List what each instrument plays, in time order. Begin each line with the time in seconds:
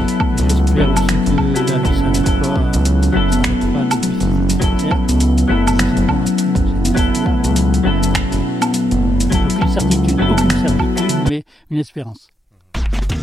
Already playing: clean electric guitar F#3 B3 E4 A4
0.08 open hi-hat, shaker
0.20 steel tongue drum A3, kick, low woodblock
0.38 analog synth bass C#2, open hi-hat, shaker
0.49 steel tongue drum F#3, open hi-hat, shaker
0.67 open hi-hat, shaker
0.77 analog synth bass F#1, clean electric guitar F#3 B3 E4, steel tongue drum C#4
0.81 clean electric guitar A4
0.96 steel tongue drum F#3, low woodblock, shaker
1.09 finger snap, open hi-hat, shaker
1.26 analog synth bass F#1, steel tongue drum C#4, open hi-hat, shaker
1.38 steel tongue drum F#3, kick, low woodblock
1.54 clean electric guitar F#3 B3 E4 A4, steel tongue drum F#4, open hi-hat, shaker
1.68 steel tongue drum C#3, open hi-hat, shaker
1.83 analog synth bass F#1, clean electric guitar F#3 B3 E4 A4, steel tongue drum C#4, kick, open hi-hat, shaker
1.97 steel tongue drum C#4
2.14 open hi-hat, shaker
2.24 analog synth bass F#1, clean electric guitar F#3 B3 E4, steel tongue drum F#3, kick, open hi-hat, shaker
2.28 clean electric guitar A4
2.44 open hi-hat, shaker
2.56 steel tongue drum C#4, kick
2.73 analog synth bass C#2, steel tongue drum F#3, open hi-hat, shaker
2.85 open hi-hat, shaker
3.03 steel tongue drum C#4, open hi-hat, shaker
3.13 analog synth bass F#1, clean electric guitar F#3 B3 E4
3.17 clean electric guitar A4
3.32 steel tongue drum B3, shaker
3.44 steel tongue drum F#3, finger snap, kick, open hi-hat, shaker
3.61 analog synth bass F#1, open hi-hat, shaker
3.73 steel tongue drum A3
3.91 open hi-hat, low woodblock, shaker
4.02 steel tongue drum F#3, open hi-hat, shaker
4.20 analog synth bass F#1, open hi-hat, shaker
4.32 steel tongue drum C#4
4.50 steel tongue drum F#3, open hi-hat, shaker
4.60 analog synth bass F#1, clean electric guitar F#3 B3 E4, kick, open hi-hat, shaker
4.64 clean electric guitar A4
4.79 steel tongue drum C#4, open hi-hat, shaker
4.91 kick, low woodblock
5.08 analog synth bass C#2, steel tongue drum B3, open hi-hat, shaker
5.20 steel tongue drum F#3, open hi-hat, shaker
5.38 open hi-hat, shaker
5.48 analog synth bass F#1, clean electric guitar F#3 B3 E4 A4, steel tongue drum A3
5.67 low woodblock, shaker
5.79 steel tongue drum F#3, finger snap, open hi-hat, shaker
5.96 analog synth bass F#1, open hi-hat, shaker
6.08 steel tongue drum C#4, kick, low woodblock
6.26 steel tongue drum F#3, open hi-hat, shaker
6.38 open hi-hat, shaker
6.55 analog synth bass F#1, steel tongue drum C#4, kick, open hi-hat, shaker
6.85 steel tongue drum B3, open hi-hat, shaker
6.95 analog synth bass F#1, clean electric guitar F#3 B3 E4, steel tongue drum F#3, kick, open hi-hat, shaker
6.99 clean electric guitar A4
7.15 open hi-hat, shaker
7.26 steel tongue drum A3, kick
7.44 analog synth bass C#2, open hi-hat, shaker
7.56 steel tongue drum F#3, open hi-hat, shaker
7.74 open hi-hat, shaker
7.84 analog synth bass F#1, clean electric guitar F#3 B3 E4 A4, steel tongue drum C#4
8.02 steel tongue drum F#3, shaker
8.14 finger snap, kick, open hi-hat, shaker
8.31 analog synth bass F#1, steel tongue drum C#4, open hi-hat, shaker
8.61 steel tongue drum B3, open hi-hat, low woodblock, shaker
8.73 steel tongue drum F#3, open hi-hat, shaker
8.91 analog synth bass F#1, open hi-hat, shaker
9.02 steel tongue drum A3
9.20 open hi-hat, shaker
9.30 analog synth bass F#1, clean electric guitar F#3 B3 E4, steel tongue drum F#3, kick, open hi-hat, shaker
9.34 clean electric guitar A4
9.50 open hi-hat, shaker
9.61 steel tongue drum C#4, kick, low woodblock
9.79 analog synth bass C#2, steel tongue drum F#3, open hi-hat, shaker
9.91 open hi-hat, shaker
10.08 steel tongue drum C#4, open hi-hat, shaker
10.18 analog synth bass F#1, clean electric guitar F#3 B3 E4 A4
10.38 steel tongue drum B3, open hi-hat, low woodblock, shaker
10.50 steel tongue drum F#3, finger snap, open hi-hat, shaker
10.68 analog synth bass F#1, open hi-hat, shaker
10.79 steel tongue drum F#4, kick, low woodblock
10.96 clean electric guitar F#3 B3 E4 A4, open hi-hat, shaker
11.08 steel tongue drum C#3, open hi-hat, shaker
11.25 analog synth bass E1, clean electric guitar F#3 B3 E4, kick, open hi-hat, shaker